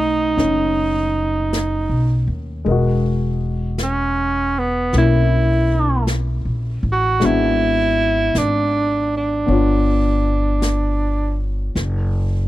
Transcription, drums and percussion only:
0.38 brush sweep soft
0.38 snare soft
1.53 brush sweep soft
1.53 snare soft
1.53 hi-hat pedal soft
2.65 brush sweep soft
3.78 brush sweep soft
3.78 snare soft
3.78 hi-hat pedal soft
4.93 brush sweep soft
4.93 snare soft
6.07 brush sweep soft
6.07 snare soft
6.07 hi-hat pedal soft
7.21 brush sweep soft
7.21 snare soft
8.35 brush sweep soft
8.35 snare soft
8.35 hi-hat pedal soft
9.48 brush sweep soft
10.62 brush sweep soft
10.62 snare soft
10.62 hi-hat pedal soft
11.76 brush sweep soft
11.76 snare soft

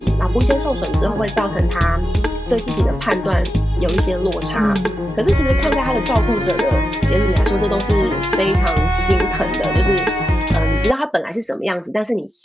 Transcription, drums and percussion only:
0.07 closed hi-hat medium
0.41 kick loud
0.41 closed hi-hat medium
0.50 cross-stick loud
0.50 closed hi-hat soft
0.84 closed hi-hat medium
0.94 kick loud
0.94 closed hi-hat soft
1.28 closed hi-hat medium
1.37 cross-stick loud
1.37 closed hi-hat medium
1.59 kick loud
1.71 closed hi-hat medium
1.81 closed hi-hat medium
2.15 kick medium
2.15 closed hi-hat medium
2.24 cross-stick loud
2.24 closed hi-hat soft
2.58 closed hi-hat medium
2.68 closed hi-hat soft
2.71 closed hi-hat soft
2.74 closed hi-hat soft
2.77 kick loud
2.77 closed hi-hat soft
3.02 closed hi-hat medium
3.11 cross-stick loud
3.11 closed hi-hat medium
3.33 kick medium
3.45 closed hi-hat medium
3.55 closed hi-hat medium
3.89 closed hi-hat medium
3.91 closed hi-hat medium
3.93 closed hi-hat soft
3.96 cross-stick loud
3.96 closed hi-hat soft
3.98 kick loud
3.98 closed hi-hat medium
4.01 closed hi-hat soft
4.04 closed hi-hat soft
4.07 closed hi-hat soft
4.32 closed hi-hat medium
4.42 closed hi-hat soft
4.76 cross-stick medium
4.76 closed hi-hat medium
4.85 cross-stick loud
4.85 closed hi-hat medium
5.29 closed hi-hat medium
5.33 kick medium
5.50 kick loud
5.63 closed hi-hat medium
5.72 cross-stick loud
5.72 closed hi-hat medium
6.06 closed hi-hat medium
6.16 kick loud
6.16 closed hi-hat medium
6.50 closed hi-hat medium
6.59 cross-stick loud
6.59 closed hi-hat medium
6.71 kick loud
6.93 closed hi-hat medium
7.03 closed hi-hat medium
7.37 kick loud
7.37 closed hi-hat medium
7.46 cross-stick loud
7.46 closed hi-hat medium
7.80 closed hi-hat medium
7.90 kick loud
7.90 closed hi-hat medium
8.23 closed hi-hat medium
8.33 cross-stick loud
8.33 closed hi-hat medium
8.55 kick loud
8.67 closed hi-hat medium
8.77 closed hi-hat medium
9.10 kick loud
9.10 closed hi-hat medium
9.20 cross-stick loud
9.20 closed hi-hat medium
9.54 closed hi-hat medium
9.63 closed hi-hat medium
9.76 kick loud
9.97 closed hi-hat medium
10.07 cross-stick loud
10.07 closed hi-hat medium
10.29 kick loud
10.41 closed hi-hat soft
10.47 closed hi-hat soft
10.50 closed hi-hat medium
10.55 closed hi-hat medium
10.84 closed hi-hat medium

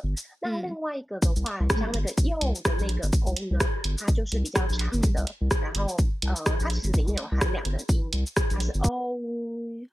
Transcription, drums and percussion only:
0.17 cabasa soft
1.22 kick loud
1.22 cabasa medium
1.36 cabasa soft
1.46 closed hi-hat medium
1.70 kick loud
1.70 cross-stick loud
1.70 cabasa medium
1.94 closed hi-hat loud
2.08 cabasa soft
2.18 kick loud
2.18 cabasa medium
2.41 closed hi-hat loud
2.55 cabasa soft
2.65 kick loud
2.65 cross-stick loud
2.65 cabasa medium
2.79 cabasa soft
2.89 closed hi-hat medium
3.03 cabasa soft
3.13 kick loud
3.13 cabasa medium
3.27 cabasa soft
3.36 closed hi-hat loud
3.60 kick loud
3.60 cross-stick loud
3.60 cabasa medium
3.84 closed hi-hat loud
3.98 cabasa soft
4.08 kick loud
4.08 cabasa medium
4.32 closed hi-hat loud
4.46 cabasa soft
4.56 kick loud
4.56 cross-stick loud
4.56 cabasa medium
4.69 cabasa soft
4.79 closed hi-hat medium
4.93 cabasa soft
5.03 kick loud
5.03 cabasa medium
5.17 cabasa soft
5.27 closed hi-hat loud
5.51 kick loud
5.51 cross-stick medium
5.51 cabasa medium
5.75 closed hi-hat loud
5.88 cabasa soft
5.98 kick loud
5.98 cabasa medium
6.22 closed hi-hat loud
6.36 cabasa soft
6.46 kick loud
6.46 cross-stick loud
6.46 cabasa medium
6.60 cabasa soft
6.70 closed hi-hat medium
6.84 cabasa soft
6.94 kick loud
6.94 cabasa medium
7.08 cabasa soft
7.18 closed hi-hat medium
7.41 kick loud
7.41 cross-stick loud
7.41 cabasa medium
7.65 closed hi-hat loud
7.79 cabasa soft
7.89 kick loud
7.89 cabasa medium
8.13 closed hi-hat loud
8.26 cabasa soft
8.37 kick loud
8.37 cross-stick medium
8.37 cabasa medium
8.50 closed hi-hat soft
8.50 cabasa soft
8.60 closed hi-hat loud
8.74 cabasa soft
8.84 kick loud
8.84 cabasa medium

